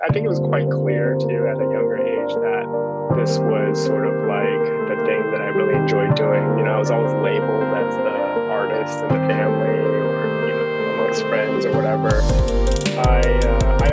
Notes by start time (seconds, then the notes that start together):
0.09 G2 D3 G3 A#3 F4 A#4 D5
0.29 C5
0.48 A#4
0.67 C5
0.86 D5
1.05 C5
1.23 A#4
1.42 C5
1.61 C5
1.79 A#4
1.98 C5
2.17 D5
2.36 A#4
2.73 D5
3.10 C3 D#3 G3 C4 D#4 G4 C5
3.29 A#4
3.48 A4
3.67 A#4
3.85 C5
4.04 A#4
4.23 A4
4.42 A#4
4.61 A#4
4.79 A4
4.98 A#4
5.17 A4
5.55 G4
5.73 D#3 G3 C4 G4
6.09 G2 D3 G3 A#3 F4 A#4 D5
6.29 C5
6.48 A#4
6.67 C5
6.86 D5
7.04 C5
7.23 A#4
7.42 C5
7.61 C5
7.79 A#4
7.98 C5
8.17 D5
8.36 A#4
8.73 D5
9.10 C3 D#3 G3 C4 D#4 G4 C5, swell
9.29 A#4
9.48 A4
9.67 A#4
9.85 C5
10.04 A#4
10.23 A4
10.42 A#4
10.61 A#4
10.79 A4
10.98 A#4
11.17 A4
11.55 G4
11.73 D#3 G3 C4 G4
12.09 G1 D3 G3 A#3 D4 F4 A#4 D5, kick, closed hi-hat, crash
12.29 G1 C5, kick, closed hi-hat
12.39 kick
12.48 A#4, closed hi-hat
12.67 C5, closed hi-hat
12.72 closed hi-hat
12.76 closed hi-hat
12.81 closed hi-hat
12.86 D5, snare, closed hi-hat
13.04 G1 C5, kick, closed hi-hat
13.23 A#4, closed hi-hat
13.42 C5, closed hi-hat
13.61 G1 C5, kick, closed hi-hat
13.79 G1 A#4, kick, closed hi-hat
13.86 closed hi-hat